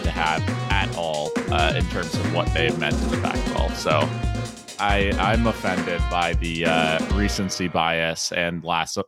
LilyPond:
<<
  \new Staff \with { instrumentName = "FM electric piano" } { \time 4/4 \key bes \phrygian \tempo 4 = 136 r2 r8. ais'8 f'16 f'16 r16 | r4 dis'16 dis'16 r16 f'4. r8. | r1 | r1 |
r1 | }
  \new Staff \with { instrumentName = "Distorted electric guitar" } { \time 4/4 \key bes \phrygian b16 b16 b'16 dis'16 fis'4 r4. dis'16 ais16 | b16 b16 b'16 dis'16 fis'4 r4. dis'16 ais16 | bes16 bes16 bes'16 des'16 f'4 r4. des'16 aes16 | bes16 bes16 bes'16 des'16 f'4 r4. des'16 aes16 |
bes8 r2. r8 | }
  \new Staff \with { instrumentName = "808-style bass" } { \clef bass \time 4/4 \key bes \phrygian b,,16 r8 fis,16 b,8 fis,16 b,16 r4 r16 dis,16 b,,16 b,16 | b,,16 r8 fis,16 b,8 fis,16 b,16 r8 b,,8 fis,16 r16 fis,,16 r16 | bes,,16 r8 aes,16 bes,8 aes,16 bes,16 r4 r16 des,16 bes,,16 bes,16 | r1 |
bes,,8 r2. r8 | }
  \new DrumStaff \with { instrumentName = "Drums" } \drummode { \time 4/4 <hh bd>16 <hh sn>16 <hh hho>16 hh16 <hc hh sn>16 <hh sn>16 <hh hho bd>16 <hh sn>16 hh16 hh16 <hh hho>16 hh16 <hc hh sn>16 hh16 <hh hho>16 hh16 | <hh bd>16 <hh sn>16 hho16 <hh sn>16 <hc hh sn>16 hh16 <hh hho bd>16 hh16 <hh sn>16 <hh sn>16 <hh hho sn>32 <hh sn>32 <hh sn>32 <hh sn>32 <hc hh sn>16 <hh sn>16 <hh hho sn>16 <hh sn>16 | <hh bd>16 <hh sn>16 hh16 hh16 <hc hh sn>16 <hh sn>16 <hh bd>16 <hh sn>16 hh16 hh16 hh16 hh16 <hc hh bd>16 hh16 <hh sn>16 hh16 | <hh bd>16 <hh sn>16 hho16 <hh sn>16 <hc hh sn>16 hh16 <hh bd>16 hh16 hh16 <hh bd>16 hh16 hh16 <hc hh sn>32 <hh sn>32 <hh sn>32 <hh sn>32 hh16 <hh sn>16 |
<cymc bd>4 r4 r4 r4 | }
>>